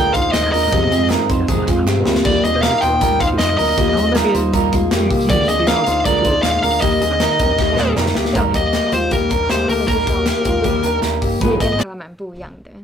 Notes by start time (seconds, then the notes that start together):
Already playing: D2 D3 G#3 A#3 D4 F4 A#4 G5 G6
0.12 D2 D#4 F4 C5 F5 F6, kick, closed hi-hat
0.17 A#3 D4
0.32 D#2 G#3 A#3 D4 D#5 D#6, snare, clap, closed hi-hat
0.37 F4
0.51 D#2 D4 F4 A#4 D#5 D#6, open hi-hat
0.56 A#3
0.71 F2 C3 D#3 G#3 C4 F4 G4, kick, closed hi-hat
0.90 F2 D#3 G#3 C4 F4 G#4, closed hi-hat
1.09 D#3 G#3 C4 D#4 F4 A#4, snare, clap, closed hi-hat
1.29 F2 D#3 G#3 C4 D#4 F4 C5, kick, closed hi-hat
1.48 F2 C3 D#3 G#3 C4 F4 G#4, kick, closed hi-hat
1.67 F2 D#3 G#3 C4 F4, kick, clap, closed hi-hat
1.87 G2 D#3 G#3 C4 F4 G4, snare, clap
2.05 D2 D#3 G#3 A#3 C4 F4 G4, snare
2.15 snare
2.25 D#2 D#3 G3 A#3 D#4 F4 G4 D5 D6, kick, splash
2.43 D#2 A#3 C4 D#4 F4 G#4 D#5 D#6, closed hi-hat
2.62 G3 A#3 D#4 F4 A#4 F5 F6, snare, clap, closed hi-hat
2.81 D#2 A#3 D#4 F4 C5 G5 G6, closed hi-hat
3.00 D#2 D#3 G3 A#3 D#4 F4 A#4, kick, closed hi-hat
3.19 D#2 A#3 D#4 F4 C5 F5 F6, kick, closed hi-hat
3.38 F2 G3 A#3 D#4 F4 D#5 D#6, snare, clap, closed hi-hat
3.57 D2 A#3 D4 D#4 F4 A#4 D#5 D#6, open hi-hat
3.77 D#2 D#3 G3 A#3 D#4 F4 G4, kick, closed hi-hat
3.96 D#2 A#3 C4 D#4 F4 G#4, closed hi-hat
4.15 G3 A#3 D#4 F4 A#4, snare, clap, closed hi-hat
4.34 D#2 A#3 D#4 F4 C5, closed hi-hat
4.52 D#2 D#3 G3 A#3 D#4 F4 A#4, kick, closed hi-hat
4.71 D#2 G#3 A#3 D#4 F4, kick, closed hi-hat
4.90 F2 G3 A#3 D#4 F4 G4, snare, clap, closed hi-hat
5.10 C2 A#3 D#4 F4 G4, kick, open hi-hat
5.28 D2 D3 G#3 A#3 D4 F4 G4 D5 D6, kick, closed hi-hat
5.47 D2 A#3 C4 D4 F4 G#4 D#5 D#6, closed hi-hat
5.67 G#3 A#3 D4 F4 A#4 F5 F6, snare, clap, closed hi-hat
5.86 D2 A#3 D4 D#4 F4 C5, closed hi-hat
6.05 D2 D3 G#3 A#3 D4 F4 A#4 D5 D6, kick, closed hi-hat
6.24 D2 A#3 D4 D#4 F4 C5, kick, closed hi-hat
6.42 D#2 G#3 A#3 D4 F4 F5 F6, snare, clap, closed hi-hat
6.62 D2 A#3 D4 F4 A#4 F5 F6, open hi-hat
6.81 D#2 D#3 G3 A#3 D#4 G4 D#5 D#6, kick, closed hi-hat
7.01 D#2 A#3 C4 D#4 G4 G#4, closed hi-hat
7.19 G3 A#3 D#4 G4 A#4, snare, clap, closed hi-hat
7.39 D#2 A#3 D4 D#4 G4 A#4, kick, closed hi-hat
7.58 D#2 D#3 G3 A#3 D#4 G4, kick, snare
7.77 D#2 A#3 C4 D#4 G4 G#4, snare, clap
7.96 F2 G3 A#3 D#4 G4 A#4, snare, clap
8.06 snare
8.15 D2 A#3 D#4 G4, snare
8.25 snare
8.35 D#2 D#3 G3 A#3 D#4 G4 A#4, kick, closed hi-hat
8.53 D#2 A#3 D#4 G4 D#5, kick, closed hi-hat
8.72 G3 A#3 D#4 G4, snare, clap, closed hi-hat
8.92 D#2 G#3 A#3 D#4 F4 G4 C5, closed hi-hat
9.11 D#2 D#3 G3 A#3 D#4 G4 A#4, kick, closed hi-hat
9.30 D#2 A#3 D4 D#4 G4 A#4, kick, clap, closed hi-hat
9.49 D#2 G3 A#3 D#4 G4 C5, snare, clap, closed hi-hat
9.68 D2 A#3 D#4 G4 A#4, open hi-hat
9.87 D#2 D#3 G3 A#3 D#4 G4 A#4, kick, closed hi-hat
10.06 D#2 A#3 D#4 G4, kick, closed hi-hat
10.25 G3 A#3 D#4 G4, snare, clap, closed hi-hat
10.44 D#2 G#3 A#3 D#4 F4 G4, kick, closed hi-hat
10.63 D#2 D#3 G3 A#3 D#4 G4, kick, closed hi-hat
10.83 D#2 A#3 D4 D#4 G4 A#4, clap, closed hi-hat
11.01 D#2 G3 A#3 D#4 G4, snare, clap, closed hi-hat
11.22 G1 A#3 D#4 G4, kick, open hi-hat
11.41 G#1 G#2 D#3 G#3 B3 D#4 F4 G#4 B4, kick, closed hi-hat
11.60 G#1 G#3 B3 F4 G#4 D#5, kick, closed hi-hat
11.79 G#3 B3 F4 G#4, snare, clap, closed hi-hat